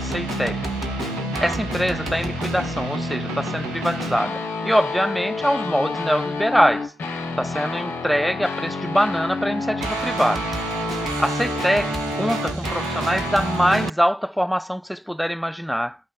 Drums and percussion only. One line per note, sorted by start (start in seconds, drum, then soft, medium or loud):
0.12 kick medium
0.29 snare loud
0.29 crash medium
0.47 kick medium
0.64 kick loud
0.64 crash medium
0.82 kick medium
1.00 snare loud
1.00 crash medium
1.35 kick loud
1.35 crash medium
1.53 kick loud
1.71 snare loud
1.71 crash medium
1.89 kick medium
2.06 kick loud
2.06 crash medium
2.24 kick medium
2.41 snare loud
2.41 crash medium
3.84 snare medium
4.01 snare medium
9.82 kick loud
9.82 crash medium
10.00 crash medium
10.18 snare loud
10.18 crash medium
10.35 kick medium
10.35 crash medium
10.53 kick loud
10.53 crash medium
10.71 crash medium
10.89 snare loud
10.89 crash medium
11.06 kick loud
11.06 crash loud
11.24 crash medium
11.41 crash medium
11.58 snare loud
11.58 crash medium
11.77 kick medium
11.77 crash medium
11.93 kick loud
11.93 crash loud
12.12 crash medium
12.29 snare loud
12.29 crash loud
12.48 kick medium
12.48 crash medium
12.65 kick loud
12.65 crash loud
12.84 crash medium
13.01 snare loud
13.01 crash medium
13.18 kick medium
13.18 crash medium
13.36 kick loud
13.36 crash medium
13.54 crash medium
13.71 snare loud
13.71 crash medium